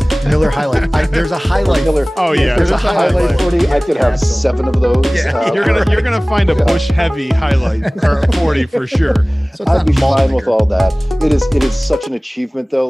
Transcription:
0.01 0.23 E1 loud
0.01 kick loud
0.01 closed hi-hat medium
0.11 0.40 C#5 medium
0.11 snare loud
0.11 closed hi-hat medium
0.22 0.31 D#1 medium
0.22 closed hi-hat medium
0.32 0.52 E1 loud
0.32 kick medium
0.32 closed hi-hat medium
0.42 0.51 B4 medium
0.42 closed hi-hat medium
0.52 0.70 G#4 medium
0.52 closed hi-hat medium
0.63 closed hi-hat medium
0.73 0.93 E1 loud
0.73 0.91 E4 medium
0.73 kick medium
0.73 closed hi-hat medium
0.94 1.23 F#1 loud
0.94 1.23 A4 loud
0.94 kick loud
0.94 closed hi-hat medium
1.04 closed hi-hat medium
1.14 closed hi-hat medium
1.24 1.33 G#4 medium
1.24 closed hi-hat medium
1.35 1.52 A4 medium
1.35 closed hi-hat medium
1.45 1.65 F#1 loud
1.45 kick medium
1.45 closed hi-hat medium
1.55 1.73 B4 loud
1.55 closed hi-hat soft
1.65 1.98 F#1 loud
1.65 kick medium
1.65 closed hi-hat medium
1.76 2.05 C#5 medium
1.76 snare loud
1.76 closed hi-hat medium
1.86 closed hi-hat medium
1.96 2.06 A1 loud
1.96 closed hi-hat medium
2.06 2.15 A4 medium
2.06 closed hi-hat medium
2.17 2.34 G#4 medium
2.17 closed hi-hat medium
2.27 closed hi-hat medium
2.37 2.57 F#1 loud
2.37 2.55 F#4 medium
2.37 kick medium
2.37 closed hi-hat medium
2.58 2.88 F#1 loud
2.58 2.87 A4 loud
2.58 kick loud
2.58 closed hi-hat medium
2.68 closed hi-hat medium
2.78 closed hi-hat medium
2.89 2.98 G#4 medium
2.89 closed hi-hat medium
2.99 3.17 A4 medium
2.99 closed hi-hat medium
3.09 3.19 F#1 loud
3.09 kick medium
3.09 closed hi-hat medium
3.19 3.29 F#1 loud
3.19 3.37 B4 loud
3.19 open hi-hat medium
3.30 3.52 F#1 loud
3.30 kick loud
3.40 3.69 C#5 medium
3.40 snare loud
3.40 closed hi-hat medium
3.50 3.60 C#2 loud
3.50 closed hi-hat medium
3.60 3.81 F#1 loud
3.60 kick loud
3.60 snare medium
3.60 closed hi-hat medium
3.71 3.80 A4 medium
3.71 closed hi-hat medium
3.81 3.99 G#4 medium
3.81 closed hi-hat medium
3.92 closed hi-hat medium
4.02 4.22 F#1 loud
4.02 4.20 F#4 medium
4.02 kick medium
4.02 closed hi-hat medium
4.22 4.72 C#2 loud
4.22 4.51 G#4 loud
4.22 kick loud
4.53 4.62 F#4 medium
4.63 4.81 G#4 medium
4.74 4.94 C#2 loud
4.74 kick medium
4.84 5.01 B4 medium
4.94 5.27 C#2 loud
4.94 kick medium
5.05 5.34 C#5 medium
5.05 snare loud
5.25 5.35 E2 loud
5.35 5.44 A4 loud
5.46 5.63 G#4 medium
5.66 5.86 C#2 loud
5.66 5.84 E4 medium
5.66 kick medium
5.87 6.09 C#2 loud
5.87 6.16 G#4 medium
5.87 kick loud
6.07 6.24 G#2 loud
6.18 6.26 F#4 medium
6.23 6.37 C#2 loud
6.28 6.45 G#4 medium
6.38 6.48 C#2 loud
6.38 kick medium
6.48 6.58 C#2 loud
6.48 6.66 B4 medium
6.59 6.81 C#2 loud
6.59 kick medium
6.69 6.98 C#5 medium
6.69 snare loud
6.79 6.89 B1 medium
6.90 7.09 C#2 loud
6.90 kick medium
7.00 7.08 A4 medium
7.10 7.28 G#4 medium
7.31 7.50 C#2 loud
7.31 7.48 E4 medium
7.31 kick medium
7.51 7.81 C#2 loud
7.51 kick loud
8.03 8.22 C#2 loud
8.03 kick medium
8.23 8.55 C#2 loud
8.23 kick medium
8.33 snare loud
8.54 8.64 E2 loud
8.95 9.15 C#2 loud
8.95 kick medium
9.16 9.45 C#2 loud
9.16 kick loud
9.67 9.77 C#2 loud
9.67 kick medium
9.77 9.87 C#2 loud
9.87 10.10 C#2 loud
9.87 kick medium
9.98 snare loud
10.08 10.18 G#2 loud
10.18 10.38 C#2 loud
10.18 kick medium
10.18 snare medium
10.59 10.79 C#2 loud
10.59 kick medium
10.80 11.29 E1 loud
10.80 11.09 G#4 loud
10.80 kick loud
10.80 closed hi-hat medium
10.90 closed hi-hat medium
11.00 closed hi-hat medium
11.11 11.20 F#4 medium
11.11 closed hi-hat medium
11.21 11.39 G#4 medium
11.21 closed hi-hat medium
11.31 11.51 E1 loud
11.31 kick medium
11.31 closed hi-hat medium
11.41 11.59 B4 medium
11.41 closed hi-hat soft
11.52 11.84 E1 loud
11.52 kick medium
11.52 closed hi-hat medium
11.62 11.91 C#5 medium
11.62 snare loud
11.62 closed hi-hat medium
11.72 closed hi-hat medium
11.83 11.92 G#1 loud
11.83 closed hi-hat medium
11.93 12.02 B4 medium
11.93 closed hi-hat medium
12.03 12.07 G#4 medium
12.03 closed hi-hat medium

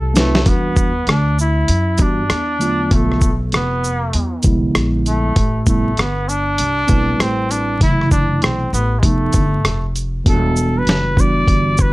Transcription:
0.00 0.43 C2 loud
0.00 0.16 A4 medium
0.14 0.38 A3 medium
0.14 0.38 C4 medium
0.14 0.39 D#4 medium
0.14 0.39 F4 medium
0.14 0.40 B4 medium
0.14 snare medium
0.14 closed hi-hat medium
0.14 shaker medium
0.18 0.50 A3 medium
0.35 snare medium
0.44 1.04 E2 medium
0.44 0.91 E3 medium
0.44 0.91 G3 medium
0.44 0.92 B3 medium
0.44 0.92 D4 medium
0.44 0.92 F#4 medium
0.44 kick loud
0.44 closed hi-hat medium
0.49 1.11 B3 medium
0.76 kick medium
0.76 shaker soft
1.07 1.65 D2 medium
1.07 1.39 D4 loud
1.07 cross-stick loud
1.07 closed hi-hat medium
1.39 2.03 E4 medium
1.39 shaker medium
1.68 1.98 F#2 medium
1.68 closed hi-hat medium
1.98 2.28 G2 medium
1.98 2.22 E3 medium
1.98 2.22 G3 medium
1.98 2.23 B3 medium
1.98 2.23 D4 medium
1.98 2.23 F#4 medium
1.98 kick medium
1.98 closed hi-hat soft
1.98 shaker soft
2.02 2.95 D4 medium
2.30 2.88 E2 medium
2.30 cross-stick medium
2.30 closed hi-hat medium
2.59 2.88 D3 medium
2.59 3.05 F#3 medium
2.59 2.90 A3 medium
2.59 2.91 B3 medium
2.59 2.92 F4 medium
2.59 closed hi-hat soft
2.59 shaker medium
2.89 3.49 B1 medium
2.89 3.28 D3 medium
2.89 3.28 F3 medium
2.89 3.29 A3 soft
2.89 3.29 B3 medium
2.89 3.30 F4 medium
2.89 kick loud
2.89 closed hi-hat medium
2.94 3.38 A3 medium
3.12 cross-stick soft
3.21 kick medium
3.21 shaker medium
3.52 4.11 F1 medium
3.52 4.42 B3 medium
3.52 cross-stick loud
3.52 closed hi-hat medium
3.84 shaker medium
4.13 4.43 E2 medium
4.13 closed hi-hat medium
4.43 4.73 C2 medium
4.43 5.30 D3 medium
4.43 5.31 F3 medium
4.43 5.31 G#3 medium
4.43 5.32 B3 medium
4.43 5.32 E4 medium
4.43 kick medium
4.43 closed hi-hat medium
4.43 shaker medium
4.75 5.33 A#1 medium
4.75 cross-stick medium
4.75 closed hi-hat medium
5.06 5.64 A3 medium
5.06 closed hi-hat medium
5.06 shaker soft
5.36 5.94 A1 medium
5.36 kick loud
5.36 closed hi-hat medium
5.65 5.89 C3 medium
5.65 5.90 G3 medium
5.65 5.90 A3 medium
5.65 5.90 B3 medium
5.65 5.91 E4 medium
5.65 kick medium
5.65 shaker medium
5.69 6.01 A3 medium
5.97 6.56 G1 medium
5.97 6.30 B3 medium
5.97 cross-stick medium
5.97 closed hi-hat medium
6.29 7.23 D4 loud
6.29 shaker medium
6.58 6.88 C2 medium
6.58 closed hi-hat medium
6.87 7.18 B1 medium
6.87 7.76 G3 medium
6.87 7.76 A3 medium
6.87 7.75 C4 medium
6.87 7.77 E4 medium
6.87 7.76 B4 medium
6.87 kick medium
6.87 closed hi-hat medium
6.87 shaker medium
7.19 7.78 A1 medium
7.19 7.52 C4 medium
7.19 cross-stick medium
7.19 closed hi-hat medium
7.51 7.81 D4 medium
7.51 closed hi-hat medium
7.51 shaker medium
7.79 8.39 F#1 medium
7.79 8.67 C3 medium
7.79 8.67 E3 medium
7.79 8.68 F#3 medium
7.79 8.68 A3 medium
7.79 8.69 E4 medium
7.79 8.10 E4 loud
7.79 kick medium
7.79 closed hi-hat medium
8.01 cross-stick soft
8.11 8.44 D4 medium
8.11 kick medium
8.11 shaker medium
8.42 8.71 B1 medium
8.42 8.73 C4 medium
8.42 cross-stick loud
8.42 closed hi-hat medium
8.73 9.02 A1 medium
8.73 9.01 B3 medium
8.73 shaker medium
8.99 9.32 F1 medium
8.99 9.40 C3 medium
8.99 9.41 F3 medium
8.99 9.07 G#3 medium
8.99 kick medium
9.03 9.42 A3 medium
9.03 9.96 A3 medium
9.03 9.42 B3 medium
9.03 9.42 D#4 medium
9.03 closed hi-hat medium
9.33 9.63 G1 medium
9.33 kick medium
9.33 closed hi-hat medium
9.33 shaker medium
9.64 10.23 F1 medium
9.64 cross-stick medium
9.64 closed hi-hat medium
9.96 closed hi-hat medium
9.96 shaker soft
10.24 10.84 E1 medium
10.24 11.12 E3 medium
10.24 11.12 G3 medium
10.24 11.13 B3 medium
10.24 11.13 D4 medium
10.24 11.14 F#4 medium
10.24 kick loud
10.24 closed hi-hat medium
10.29 10.80 A4 medium
10.56 shaker medium
10.78 11.22 B4 medium
10.87 11.45 F#1 medium
10.87 snare loud
10.87 closed hi-hat medium
11.16 11.93 E3 medium
11.16 11.93 G3 medium
11.16 11.93 B3 medium
11.16 11.93 D4 medium
11.16 11.93 F#4 medium
11.16 kick medium
11.16 shaker medium
11.21 11.83 D5 loud
11.48 11.93 G1 medium
11.48 kick medium
11.48 closed hi-hat medium
11.77 11.93 B4 medium
11.77 kick loud
11.77 shaker medium

